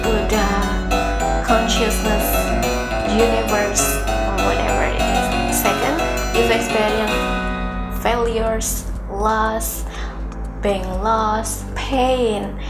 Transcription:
Already playing: F#4
0.04 E2 C#5
0.33 F#2 D4 D5
0.62 F#5
0.91 G2 B3 E5
1.20 E2 G5
1.48 F#2 A#3 F#5
1.76 C#4 E5
1.90 D5
2.05 E2 C#5
2.21 G2
2.33 F#2 E5
2.48 A#2
2.63 B2 B3 D5
2.91 A2
3.05 G2
3.19 A2 C#4 C#5
3.49 B2 D5
3.78 C#3 E5
4.07 A2 F#5
4.38 G2 B3 E5
4.68 B2 G5
4.99 F#2 A#3 F#5
5.07 G5
5.15 B3 F#5
5.32 A#2 C#4
5.49 D4
5.65 C#3 E4 E5
5.82 F#5
5.99 B2 E5
6.17 D5
6.34 A#2 F#4 C#5
6.52 D4
6.70 C#3 C#4
6.89 B3
7.07 B2 F#3 B3 D#4 D#5

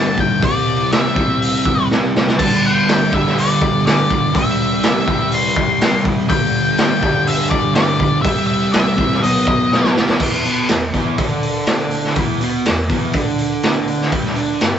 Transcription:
Already playing: G2 D3 G3 A5
0.18 G5, kick
0.40 C3 G3, kick, open hi-hat
0.44 C4 D5
0.92 E5, snare, open hi-hat
1.14 G3 C4, kick
1.19 C3
1.42 open hi-hat
1.65 kick
1.91 snare
2.16 snare
2.28 snare
2.38 G2 D3 A5, kick, crash
2.43 G3
2.66 G5
2.89 snare, open hi-hat
3.11 D3 G3 E5, kick
3.16 G2
3.27 snare
3.38 D5, open hi-hat
3.62 kick
3.86 D5, snare, open hi-hat
4.11 kick
4.32 C3 G3 E5, kick, open hi-hat
4.38 C4
4.83 E5, snare, open hi-hat
5.06 G3 C4, kick
5.11 C3
5.32 C6, open hi-hat
5.56 kick
5.81 snare, open hi-hat
6.05 kick
6.27 G2 D3 G5, kick, open hi-hat
6.32 G3
6.78 G5, snare, open hi-hat
7.00 D3 G3, kick
7.06 G2
7.27 E5, open hi-hat
7.50 D5, kick
7.75 D5, snare, open hi-hat
8.00 kick
8.22 C3 G3 E5, kick, open hi-hat
8.28 C4
8.47 E5
8.73 E5, snare, open hi-hat
8.96 G3 C4, kick
9.01 C3
9.12 snare
9.20 B2 F#3 D#5, open hi-hat
9.25 B3
9.47 kick
9.72 snare
9.84 snare
9.94 F#3 B3, snare
9.99 B2
10.09 snare
10.20 E2 E3, kick, crash
10.44 B2 B3, open hi-hat
10.68 E2, snare, open hi-hat
10.93 E2 E3, kick, open hi-hat
11.18 D3 D4, kick, open hi-hat
11.43 open hi-hat
11.66 snare, open hi-hat
11.91 open hi-hat
12.04 snare
12.16 E2 E3, kick, open hi-hat
12.40 B2 B3, open hi-hat
12.66 E2, snare, open hi-hat
12.90 E2 E3, kick, open hi-hat
13.13 D3 D4, kick, open hi-hat
13.39 open hi-hat
13.63 snare, open hi-hat
13.88 open hi-hat
14.01 snare
14.12 G2 G3, kick, open hi-hat
14.25 snare
14.35 D3 D4, open hi-hat
14.60 G2, snare, open hi-hat

